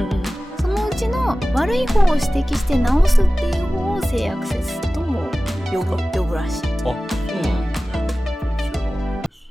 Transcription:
Already playing: D4 B4 G5 B5, riser
0.11 F#1 D3 G3 B3 D4, kick
0.26 cross-stick, snare, clap, closed hi-hat
0.59 A1, kick
0.77 snare
0.91 B1 D3 F#3 B3 C#4 C#5 E5 F#5 B5, kick, closed hi-hat, impact
1.41 B1 D3 F#3 B3 C#4 D5, kick
1.57 closed hi-hat
1.89 A1 D3 F#3 B3 C#4 E5, snare, clap
2.07 D5
2.22 B1 D3 F#3 B3 C#4 F#5, kick, closed hi-hat
2.54 kick, snare, clap
2.72 C#2 D3 F#3 B3 C#4 E5
2.87 cross-stick, snare, closed hi-hat
3.05 D5
3.20 B1
3.37 D5
3.53 E2 E3 G3 B3 D4 G4 E5, kick, closed hi-hat
4.02 E2 E3 G3 B3 D4 E5, kick
4.18 closed hi-hat
4.50 D2 E3 G3 B3 D4 D5, kick
4.68 E5
4.83 E2 E3 G3 B3 D4 E5, kick, closed hi-hat
5.32 F#2 E3 G3 B3 D4 D5, kick
5.47 cross-stick, snare, clap, closed hi-hat
5.66 F#5
5.81 E2
5.98 E5
6.13 A1 E3 A3 D4 E4 A4 E5 A5, kick, closed hi-hat
6.63 A1 E3 A3 D4 E4 D5, kick
6.79 closed hi-hat
7.10 G1 E3 A3 D4 E4 E5, snare, clap
7.29 D5
7.44 A1 E3 A3 D4 E4 F#5, kick, closed hi-hat
7.76 kick, snare, clap
7.94 B1 E3 A3 D4 E4 E5
8.09 cross-stick, snare, closed hi-hat
8.26 D5
8.42 A1
8.59 D5
8.74 G1 G3 B3 D4 G4 B4 E5 G5 B5, kick, closed hi-hat

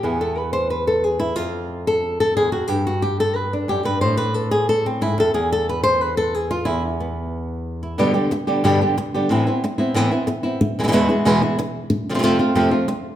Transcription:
0.03 E2 B3 E4 G#4
0.21 A4
0.38 B4
0.53 C5
0.70 B4
0.87 A4
1.04 G#4
1.20 E4
1.36 F2 F4
1.87 A4
2.20 A4
2.37 E2 G#4
2.52 F2 F#4
2.68 G2 G4
2.87 F#4
3.02 G4
3.20 A4
3.36 B4
3.53 D4
3.68 F#2 G4
3.85 G2 B4
4.01 A2 C5
4.17 B4
4.34 A4
4.51 G#4
4.69 A4
4.86 C4
5.01 G#2 E4
5.18 F2 A4
5.34 E2 G#4
5.52 A4
5.69 B4
5.84 C5
6.02 B4
6.17 A4
6.34 G#4
6.51 F4
6.65 E2 E4
7.00 B3
7.83 E4
7.98 G2 B2 D3 G3 B3 G4
8.14 D3 G3 B3 G4
8.31 muted nylon-string guitar stroke
8.47 D3 G3 B3 G4
8.64 G2 B2 D3 G3 B3 G4
8.81 D3 G3 B3 G4
8.97 muted nylon-string guitar stroke
9.14 D3 G3 B3 G4
9.30 A2 E3 B3 C4 E4
9.47 B3 C4 E4
9.64 muted nylon-string guitar stroke
9.78 B3 C4 E4
9.94 A2 E3 B3 C4 E4
10.11 B3 C4 E4
10.27 muted nylon-string guitar stroke
10.43 B3 C4 E4
10.61 muted nylon-string guitar stroke
10.79 B2 E3 G#3 B3 E4
10.83 B2 E3 G#3 B3 E4
10.88 B2 E3 G#3 B3 E4
10.92 E2 B2 E3 G#3 B3 E4
11.09 E3 G#3 B3 E4
11.25 E2 B2 E3 G#3 B3 E4
11.42 E3 G#3 B3 E4
11.59 muted nylon-string guitar stroke
11.90 muted nylon-string guitar stroke
12.09 C3 F3 A3 C4 F4
12.14 C3 F3 A3 C4 F4
12.19 F2 C3 F3 A3 C4 F4
12.24 C3 F3 A3 C4 F4
12.39 F3 A3 C4 F4
12.55 F2 C3 F3 A3 C4 F4
12.71 F3 A3 C4 F4
12.88 muted nylon-string guitar stroke

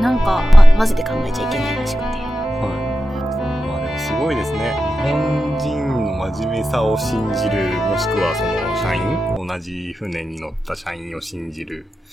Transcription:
Already playing: C4
0.12 E4
0.17 A1
0.38 C4 D4 E4 A4
0.63 A1
0.85 C4 E4 A4
1.08 A1 C4
1.30 B3 C4 E4 A4
1.52 A1 D4
1.76 C4 E4 A4
1.99 A1 B3
2.19 B3
2.23 C4 E4 A4
2.43 A1 C4
2.68 C4 E4 A4
2.90 C#2
3.14 C4 E4 G#4
3.36 D2 B3
3.60 A3 C4 D4 F4
3.82 D2
3.86 D4
4.05 A3 D4 E4 F4
4.28 D2 F4
4.42 A4
4.51 A3 D4 F4 G#4
4.73 D2
4.77 E4
4.97 A3 D4 E4 G#4
5.05 D4
5.11 C4
5.18 D2
5.42 A3 D4 F4
5.64 D2
5.87 A3 D4 F4
6.10 D2
6.32 A3 D4 F4
6.54 D2
6.77 A3 D4 F4
7.00 A1 B3
7.23 A3 C4 E4
7.45 A1 D4
7.68 A3 C4 E4
7.91 A1 F4
8.01 A4
8.13 A3 C4 E4 G#4
8.36 A1 A4
8.57 A3 C4 F4 G#4
8.62 E4 F4
8.72 E4
8.82 A1
9.05 A3 C4 E4
9.27 A1

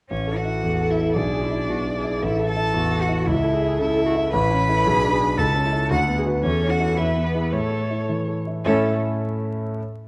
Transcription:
0.10 A1 C#4 C#5
0.27 A4
0.36 F#4 F#5
0.45 E4
0.63 E2 A4
0.80 A4
0.90 E4 E5
0.98 E4
1.16 B1 D4 G#4 D5
1.33 G#4
1.43 E4
1.51 E4
1.69 B2 F#4
1.86 G#4
1.95 G#4
2.04 E4
2.22 A1 E4 A4 E5
2.39 A4
2.48 A4 A5
2.56 E4
2.74 E2 F#4
2.91 A4
3.01 F#4 F#5
3.09 E4
3.26 C#2 E4 E5
3.44 A4
3.53 G#4
3.62 E4
3.79 C#3 E4 A4 E5
3.97 A4
4.06 F#4
4.15 E4
4.32 A1 E4 B4 B5
4.50 C#4
4.69 E4 A4
4.86 B1 G#4
5.04 D4
5.12 G#4
5.21 D4 G#4
5.38 C#2 A4 A5
5.55 C#4
5.65 E4
5.72 E4 A4
5.90 D2 F#4 F#5
6.08 B3
6.17 G#4
6.26 F#4 B4
6.43 E2 C#4 A4 C#5
6.62 C#4
6.70 F#4 F#5
6.80 E4 A4
6.97 E2 E4 B4 E5
7.16 B3
7.24 B3 B4
7.34 E4 G#4
7.51 A2 A3 A4 C#5
7.71 A4
7.90 E4
8.09 E3
8.28 A4
8.47 E4
8.65 A2 A3 C#4 E4 A4 E5

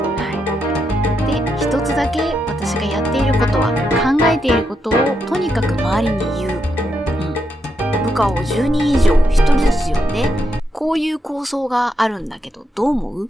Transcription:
Already playing: D#2 D#3 G3
0.03 A#3 A#4 A#5, high conga, high timbale
0.17 D#2, cowbell, high conga, low timbale, low agogo
0.32 D3 F3 G3 G4 G5, cowbell, low timbale
0.46 D#3 G3, cowbell, high conga, low agogo, claves
0.61 D#3 G3 A#3 D#4 D#5, cowbell, high conga
0.75 cowbell, high conga, low agogo
0.89 G#1 F3 G#3 G#4 G#5, cowbell, high conga
1.04 D#3 G#3, cowbell, high conga, low conga, low agogo, claves
1.18 D#3 G#3 C4 D#4 D#5, cowbell, high conga, low conga
1.32 A#1 D#3 A#3, cowbell, high conga, low agogo
1.46 F3 G#3 F4 F5, cowbell, high conga, low agogo, claves
1.61 D3 F3 A#3 D4 D5, cowbell
1.76 G3 A#3, high conga
1.89 F3 F4 F5, cowbell, high conga, low agogo, claves
2.04 D#2, cowbell, high conga
2.18 D#4 D#5 D#6, cowbell, high conga, low agogo, claves
2.33 A#3 A#4 A#5, high conga
2.47 D#2, cowbell, high conga, low agogo
2.62 D3 F3 G3 G4 G5, cowbell
2.76 D#3 G3, cowbell, high conga, low agogo, claves
2.90 D#3 G3 A#3 D#4 D#5, cowbell, high conga
3.05 cowbell, high conga, low agogo
3.19 G#1 F3 G#3 G#4 G#5, cowbell, high conga
3.24 G#3
3.33 D#3, cowbell, high conga, low conga, low agogo, claves
3.37 G#3
3.48 D#3 G#3 C4 D#4 D#5, cowbell, high conga, low conga
3.62 A#1 D#3, cowbell, high conga, low agogo
3.66 A#3
3.76 F3 F4 F5, cowbell, high conga, low agogo, claves
3.81 G#3
3.91 A#1 F3 G#3 A#3 F4 G#4 A#4, cowbell, low conga, high timbale, claves
4.19 A#1 F3 G#3 A#3 F4 G#4 A#4, cowbell, low conga, high timbale, claves
4.48 D#2 D#3 G3 A#3 D#4 G4 A#4, cowbell, low conga, high timbale, claves
4.91 D#2 D#3 G3 A#3 D#4 G4 A#4, cowbell, low conga, high timbale, claves
5.06 G3 A#3 D#4, cowbell, high conga, low agogo, claves
5.20 G4, cowbell, high conga
5.35 G#4, cowbell, high conga, low agogo
5.48 G#1 B4, cowbell, high conga
5.63 G#3 C4 D#4 C5, cowbell, high conga, low conga, low agogo, claves
5.78 D5, cowbell, high conga, low conga
5.91 A#1 C#5, cowbell, high conga, low agogo
6.06 D5, cowbell, high conga, low agogo, claves
6.20 G#3 C4 D4, cowbell, high conga
6.35 high conga
6.49 cowbell, high conga, low agogo, claves
6.63 D#2, cowbell, high conga
6.77 G3 A#3 D#4, cowbell, high conga, low agogo, claves
6.92 D4 D5, high conga
7.06 D#2 D#4 G4 A#4 D#5, cowbell, high conga, low timbale, low agogo
7.20 cowbell, high conga
7.35 cowbell, high conga, low agogo, claves
7.50 cowbell, high conga
7.64 cowbell, high conga, low agogo
7.78 G#1 G4 A#4 D#5 G5, cowbell, high conga
7.93 G#3 C4 D#4 G#4 C5 D#5 G#5, cowbell, high conga, low conga, low agogo, claves
8.08 cowbell
8.22 A#1, cowbell, high conga, low timbale, low agogo
8.36 cowbell, high conga, low agogo, claves
8.50 G#3 C4 D4, cowbell
8.66 high conga
8.80 cowbell, high conga, low agogo, claves
8.94 D#2 D#4 G4 A#4 D#5, cowbell, high conga, high timbale
9.05 cowbell, high timbale, claves
9.10 high conga, low agogo
9.15 low timbale
9.24 high conga, low timbale
9.37 D#2 G4 A#4 D#5 G5, cowbell, high conga, low agogo
9.52 G3 A#3 D#4, cowbell
9.62 cowbell, low timbale, claves
9.67 F4 F5, high conga, low agogo
9.80 cowbell, high conga
9.95 D#4 G4 A#4 D#5, cowbell, high conga, low agogo
10.09 G#1, cowbell, high conga
10.23 G#3 C4 D#4, cowbell, high conga, low conga, low agogo, claves
10.38 cowbell, high conga, low conga
10.52 A#1, cowbell, high conga, low agogo

